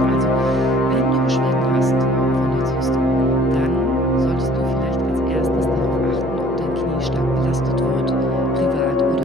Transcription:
Already playing: synth drone C2 C3, ambient pad C4 F4 A#4 D#5
5.35 ambient pad C3, tam-tam
6.20 ambient pad C#5

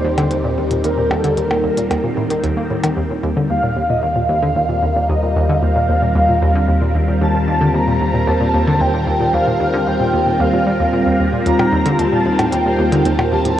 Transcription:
Already playing: synth drone D#2, string machine D#3 G3 C4 G4 A#4, synth texture D#4, soft synth lead C5
0.04 synth arpeggio sound D#2
0.18 synth arpeggio sound D3, closed hi-hat, percussion blips
0.31 synth arpeggio sound D#2, closed hi-hat
0.44 synth arpeggio sound A#2
0.58 synth arpeggio sound D#2
0.71 synth arpeggio sound A#2, closed hi-hat
0.84 synth arpeggio sound D#2, soft synth lead A#4, closed hi-hat
0.98 synth arpeggio sound A#2
1.11 synth arpeggio sound D#2, soft synth lead A4, percussion blips
1.24 synth arpeggio sound D3, closed hi-hat
1.37 synth arpeggio sound D#2, soft synth lead A#4, closed hi-hat
1.51 synth arpeggio sound A#2, percussion blips
1.64 synth arpeggio sound D#2
1.77 synth arpeggio sound A#2, closed hi-hat
1.90 synth arpeggio sound D#2, closed hi-hat, percussion blips
2.04 synth arpeggio sound A#2
2.17 synth arpeggio sound A2
2.30 synth arpeggio sound D#3, closed hi-hat
2.44 synth arpeggio sound D#2, closed hi-hat
2.57 synth arpeggio sound A#3
2.70 synth arpeggio sound A2
2.83 synth arpeggio sound D#3, closed hi-hat, percussion blips
2.97 synth drone D#2, synth arpeggio sound D#2
3.09 synth arpeggio sound A#2, string machine G3
3.23 synth arpeggio sound D#2
3.37 synth arpeggio sound D3
3.50 synth arpeggio sound D#2, soft synth lead F5
3.63 synth arpeggio sound A#2
3.77 synth arpeggio sound D#2
3.89 synth arpeggio sound A#2, soft synth lead D#5
3.98 string machine C4
4.02 synth arpeggio sound D#2, string machine A#4, soft synth lead F5
4.16 synth arpeggio sound A#2
4.23 string machine F4
4.29 synth arpeggio sound D#2
4.43 synth arpeggio sound D3
4.56 synth arpeggio sound D#2
4.69 synth arpeggio sound A#2
4.83 synth arpeggio sound D#2
4.96 synth arpeggio sound A#2
5.08 synth arpeggio sound D#2, soft synth lead D#5
5.23 synth arpeggio sound A#2
5.36 synth arpeggio sound D#2
5.49 synth arpeggio sound D3
5.62 synth arpeggio sound D#2, soft synth lead F5
5.76 synth arpeggio sound A#2
5.89 synth arpeggio sound D#2
6.02 synth arpeggio sound A#2
6.15 synth arpeggio sound D#2, soft synth lead F5
6.29 synth arpeggio sound A#2
6.42 synth arpeggio sound D#2
6.55 synth arpeggio sound D3
6.68 synth arpeggio sound D#2
6.82 synth arpeggio sound A#2
6.95 synth arpeggio sound D#2
7.08 synth arpeggio sound A#2
7.21 synth arpeggio sound D#2, soft synth lead A5
7.35 synth arpeggio sound A#2
7.48 synth arpeggio sound D#2
7.61 synth arpeggio sound D3
7.74 synth arpeggio sound D#2, soft synth lead A#5
7.87 synth arpeggio sound A#2
8.00 synth arpeggio sound D#2
8.14 synth arpeggio sound A#2
8.27 synth arpeggio sound D#2, soft synth lead A5
8.40 synth arpeggio sound A#2
8.54 synth arpeggio sound D#2
8.67 synth arpeggio sound D3
8.80 synth arpeggio sound D#2, soft synth lead G5
8.94 synth arpeggio sound A#2
9.07 synth arpeggio sound D#2
9.21 synth arpeggio sound A#2
9.33 synth arpeggio sound D#2, soft synth lead F5
9.47 synth arpeggio sound A#2
9.60 synth arpeggio sound D#2
9.73 synth arpeggio sound D3
9.87 synth arpeggio sound D#2, soft synth lead G5
10.00 synth arpeggio sound A#2
10.13 synth arpeggio sound D#2
10.27 synth arpeggio sound A#2
10.40 synth arpeggio sound D#2, soft synth lead F5
10.53 synth arpeggio sound A#2
10.66 synth arpeggio sound G3
10.80 synth arpeggio sound D#2
10.93 synth arpeggio sound A#2
11.06 synth arpeggio sound D#2
11.19 synth arpeggio sound D#2
11.33 synth arpeggio sound A#2
11.46 synth drone D#2, synth arpeggio sound D#2, vibraphone F4, soft synth lead A#5, closed hi-hat
11.59 synth arpeggio sound A#2, vibraphone D#4, percussion blips
11.73 synth arpeggio sound D#2
11.86 synth arpeggio sound D3, vibraphone F4, closed hi-hat
11.99 synth arpeggio sound D#2, vibraphone G4, soft synth lead A5, closed hi-hat
12.12 synth arpeggio sound A#2, vibraphone F4
12.26 synth arpeggio sound D#2, vibraphone D#4
12.39 synth arpeggio sound A2, closed hi-hat, percussion blips
12.52 synth arpeggio sound D#2, vibraphone F4, soft synth lead G5, closed hi-hat
12.66 synth arpeggio sound A#2, vibraphone G4
12.79 synth arpeggio sound D#2, vibraphone F4
12.92 synth arpeggio sound D3, vibraphone D#4, closed hi-hat
13.05 synth arpeggio sound D#2, closed hi-hat
13.18 synth arpeggio sound A#2, vibraphone F4, percussion blips
13.32 synth arpeggio sound D#2, vibraphone G4, soft synth lead A5
13.45 synth arpeggio sound A2, vibraphone F4, closed hi-hat

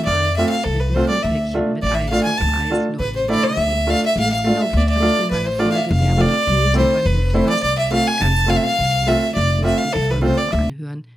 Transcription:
0.05 upright bass F2, violin D5
0.37 upright piano A3 C4 F4, violin E5
0.49 violin F5
0.64 upright bass C2, violin A4
0.80 violin B4
0.94 upright piano A3 C4 F4, violin C5
1.09 violin D5
1.23 upright bass D2, violin E5
1.54 upright piano A3 D4 F4
1.82 upright bass A1, violin D5
1.95 violin E5
2.09 upright piano A3 D4 F4, violin F5
2.24 violin G#5
2.37 upright bass D2, violin A5
2.70 upright piano A3 D4 F4
2.99 upright bass A1, violin B4
3.16 violin C5
3.28 upright piano A3 D4 E4, violin D5
3.43 violin E5
3.57 upright bass D2
3.87 upright piano A3 D4 F4, violin F5
4.06 violin E5
4.16 upright bass A1
4.20 violin F5
4.33 violin F5
4.44 upright piano A3 D4 F4
4.61 violin E5
4.73 upright bass D2, violin D5
4.80 violin E5
4.89 violin D5
5.00 upright piano A3 D4 F4
5.31 upright bass A1, violin B4
5.46 violin C5
5.59 upright piano A3 D4 F4, violin D5
5.72 violin E5 F5
5.90 upright bass F1, violin F5
6.17 upright piano A3 C4 F4
6.21 violin D5
6.47 upright bass C2
6.74 upright piano A3 C4 E4, violin C5
7.05 upright bass F1, violin B4
7.34 upright piano A3 C4 E4, violin C5
7.49 violin D5
7.63 upright bass C2, violin D5
7.79 violin E5
7.91 upright piano A3 C4 F4, violin F5
8.08 violin G#5
8.21 upright bass F1, violin A5
8.46 upright piano A3 C4 F4, violin F5
8.57 violin E5
8.63 violin F5
8.79 upright bass C2
9.06 upright piano A3 C4 F4, violin E5
9.35 upright bass F1, violin D5
9.62 upright piano A3 C4 F4, violin E5
9.78 violin F5
9.93 upright bass C2, violin A4
10.10 violin B4
10.22 upright piano A3 C4 F4, violin C5
10.37 violin D5
10.52 upright bass D2, violin E5

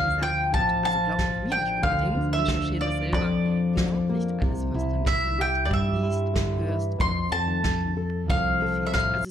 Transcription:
Already playing: fingered electric bass D2, steel-string acoustic guitar F3 F4, mandolin F5
0.22 steel-string acoustic guitar F4, mandolin G5
0.53 fingered electric bass A1, steel-string acoustic guitar F3, mandolin A5, kick
0.85 steel-string acoustic guitar F4, mandolin A5
1.17 muted steel-string acoustic guitar stroke, kick, snare
1.51 steel-string acoustic guitar D4, mandolin G5
1.82 fingered electric bass D2, steel-string acoustic guitar D3, mandolin F5, kick
2.15 fingered electric bass D2, steel-string acoustic guitar D4
2.33 mandolin E5
2.47 muted steel-string acoustic guitar stroke, kick, snare
2.81 steel-string acoustic guitar F4, mandolin D5
3.13 fingered electric bass F2, steel-string acoustic guitar F3, mandolin D5, kick
3.46 steel-string acoustic guitar D4
3.77 muted steel-string acoustic guitar stroke, kick, snare
4.09 steel-string acoustic guitar A#3
4.42 fingered electric bass C2, steel-string acoustic guitar C3, kick
4.74 fingered electric bass C2, steel-string acoustic guitar E4
5.05 mandolin E5, muted steel-string acoustic guitar stroke, kick, snare
5.38 steel-string acoustic guitar G4, mandolin G5
5.65 steel-string acoustic guitar G3, mandolin D5
5.71 fingered electric bass G2, mandolin E5, kick
6.03 steel-string acoustic guitar E4
6.33 steel-string acoustic guitar D3, kick, snare
6.68 steel-string acoustic guitar E3
6.98 steel-string acoustic guitar F2, fingered electric bass F2, mandolin C6, kick
7.32 fingered electric bass F2, steel-string acoustic guitar A4, mandolin A5
7.64 muted steel-string acoustic guitar stroke, kick, snare
7.97 steel-string acoustic guitar A4
8.29 fingered electric bass C2, steel-string acoustic guitar F3, mandolin F5, kick
8.62 steel-string acoustic guitar A4
8.86 mandolin E5
8.94 steel-string acoustic guitar A2, mandolin F5, kick, snare

